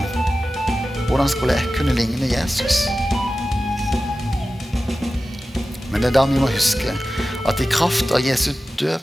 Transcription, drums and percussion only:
0.13 snare, ride
0.27 kick, snare, ride
0.54 snare, ride
0.67 kick, snare, ride
0.94 snare, ride
1.08 kick, snare, ride
1.36 snare, ride
1.49 kick, snare, ride
1.76 snare, ride
1.90 kick, ride
2.17 snare, ride
2.30 kick, snare, ride
2.57 snare, ride
2.70 kick, snare, ride
2.98 snare, ride
3.11 kick, snare, ride
3.38 snare, ride
3.51 kick, ride
3.79 snare, ride
3.92 kick, snare, ride
4.19 snare, ride
4.33 kick, ride
4.60 snare, ride
4.73 kick, snare
4.88 snare
5.02 snare
5.14 kick, crash
5.42 snare, ride
5.55 kick, snare, ride
5.82 snare, ride
5.95 kick, ride
6.23 snare, ride
6.36 kick, snare, ride
6.63 snare, ride
6.77 kick, snare, ride
7.04 snare, ride
7.18 kick, snare, ride
7.45 snare, ride
7.58 kick, ride
7.86 snare, ride
7.99 kick, snare, ride
8.27 snare, ride
8.40 kick, ride
8.67 snare, ride

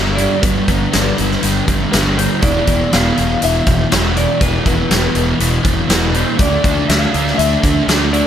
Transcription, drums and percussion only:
0.18 closed hi-hat
0.43 kick, closed hi-hat
0.68 kick, closed hi-hat
0.93 snare, closed hi-hat
1.18 closed hi-hat
1.32 snare
1.43 closed hi-hat
1.68 kick, closed hi-hat
1.93 snare, closed hi-hat
2.18 closed hi-hat
2.42 kick, closed hi-hat
2.67 kick, closed hi-hat
2.93 snare, closed hi-hat
3.17 closed hi-hat
3.42 closed hi-hat
3.66 kick, closed hi-hat
3.92 snare, closed hi-hat
4.17 closed hi-hat
4.41 kick, closed hi-hat
4.66 kick, closed hi-hat
4.91 snare, closed hi-hat
5.15 closed hi-hat
5.40 closed hi-hat
5.65 kick, closed hi-hat
5.90 snare, closed hi-hat
6.14 closed hi-hat
6.39 kick, closed hi-hat
6.64 kick, closed hi-hat
6.89 snare, closed hi-hat
7.14 closed hi-hat
7.27 snare
7.39 closed hi-hat
7.63 kick, closed hi-hat
7.88 snare, closed hi-hat
8.14 closed hi-hat

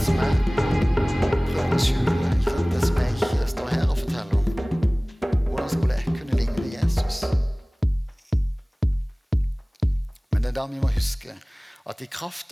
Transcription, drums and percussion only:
0.08 djembe tone, low conga, shaker
0.22 cross-stick, shaker
0.32 kick, muted conga, djembe tone, shaker
0.47 high conga
0.57 cross-stick, mid tom, djembe slap, shaker
0.71 muted conga, djembe tone, low conga, shaker
0.82 kick, high conga, shaker
0.97 cross-stick, mid tom, djembe tone
1.08 shaker
1.22 djembe slap, muted conga, djembe tone, shaker
1.33 kick, cross-stick, high conga, shaker
1.58 muted conga, djembe slap, djembe tone, shaker
1.71 cross-stick, low conga, shaker
1.82 kick, djembe tone, shaker
1.97 mid tom, muted conga
2.07 cross-stick, djembe tone, low conga, shaker
2.23 shaker
2.32 kick, muted conga, high conga, shaker
2.47 cross-stick, djembe slap, djembe tone
2.58 high conga, shaker
2.71 muted conga, djembe tone, shaker
2.83 kick, cross-stick, high conga, low conga, shaker
2.96 kick, djembe slap, djembe tone
3.08 mid tom, shaker
3.22 cross-stick, djembe slap, muted conga, shaker
3.33 kick, high conga, shaker
3.47 djembe tone
3.57 djembe slap, muted conga, shaker
3.71 djembe tone, low conga, shaker
3.83 kick, shaker
3.97 muted conga, djembe tone
4.08 low conga, shaker
4.23 shaker
4.32 kick, muted conga, djembe tone, shaker
4.47 high conga
4.57 djembe slap, djembe tone, shaker
4.71 muted conga, low conga, shaker
4.82 kick, djembe tone, high conga, shaker
5.08 shaker
5.22 muted conga, djembe slap, djembe tone, shaker
5.32 kick, high conga, shaker
5.46 djembe tone
5.58 djembe slap, muted conga, shaker
5.72 djembe tone, low conga, shaker
5.83 kick, shaker
5.97 muted conga
6.07 djembe tone, low conga, shaker
6.23 shaker
6.32 kick, muted conga, djembe tone, high conga
6.47 djembe slap
6.57 djembe tone, high conga, shaker
6.72 muted conga, shaker
6.82 kick, high conga, low conga
6.97 kick, djembe slap, djembe tone
7.08 shaker
7.22 muted conga, djembe slap, djembe tone
7.33 kick
7.58 shaker
7.73 shaker
7.83 kick
8.08 shaker
8.22 shaker
8.33 kick
8.58 shaker
8.73 shaker
8.83 kick
9.09 shaker
9.23 shaker
9.33 kick
9.58 shaker
9.73 shaker
9.83 kick
10.08 shaker
10.23 shaker
10.33 kick
10.58 shaker
10.73 shaker
10.83 kick
10.97 kick
11.08 shaker
11.23 shaker

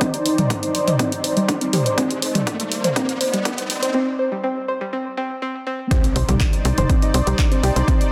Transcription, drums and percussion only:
0.01 kick, closed hi-hat
0.14 closed hi-hat
0.26 open hi-hat
0.38 closed hi-hat, mid tom
0.50 kick, closed hi-hat
0.63 closed hi-hat
0.75 open hi-hat
0.88 closed hi-hat, mid tom
0.99 kick, closed hi-hat
1.12 closed hi-hat
1.24 open hi-hat
1.37 closed hi-hat
1.49 kick, closed hi-hat
1.61 closed hi-hat
1.73 mid tom, open hi-hat
1.86 closed hi-hat
1.98 kick, closed hi-hat
2.11 closed hi-hat
2.22 open hi-hat
2.35 closed hi-hat, mid tom
2.47 kick, closed hi-hat
2.60 closed hi-hat
2.72 open hi-hat
2.84 closed hi-hat, mid tom
2.96 kick, closed hi-hat
3.09 closed hi-hat
3.21 open hi-hat
3.34 closed hi-hat
3.45 kick, closed hi-hat
3.58 closed hi-hat
3.70 open hi-hat
3.83 closed hi-hat
5.91 kick, closed hi-hat
6.04 closed hi-hat
6.16 open hi-hat
6.29 closed hi-hat, mid tom
6.40 kick, clap, closed hi-hat
6.53 closed hi-hat
6.65 open hi-hat
6.78 closed hi-hat, mid tom
6.90 kick, closed hi-hat
7.02 closed hi-hat
7.14 open hi-hat
7.27 closed hi-hat
7.39 kick, clap, closed hi-hat
7.52 closed hi-hat
7.63 open hi-hat
7.76 closed hi-hat
7.88 kick, closed hi-hat
8.01 closed hi-hat

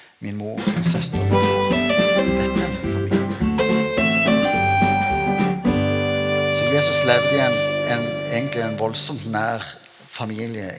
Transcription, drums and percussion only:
0.57 snare
0.67 snare
0.76 high tom
0.86 high tom
0.95 mid tom
1.14 brush sweep, kick
1.42 snare, hi-hat pedal
1.70 brush sweep, kick
1.99 snare, hi-hat pedal
2.27 brush sweep, kick
2.55 snare, hi-hat pedal
2.73 snare
2.83 brush sweep, kick
3.12 snare, hi-hat pedal
3.30 snare
3.40 brush sweep, kick
3.69 snare, hi-hat pedal
3.97 brush sweep, kick
4.25 snare, hi-hat pedal
4.42 snare
4.53 brush sweep, kick
4.82 snare, hi-hat pedal
5.00 snare
5.10 brush sweep, kick
5.39 snare, hi-hat pedal
5.66 kick, crash
5.84 cymbal swell

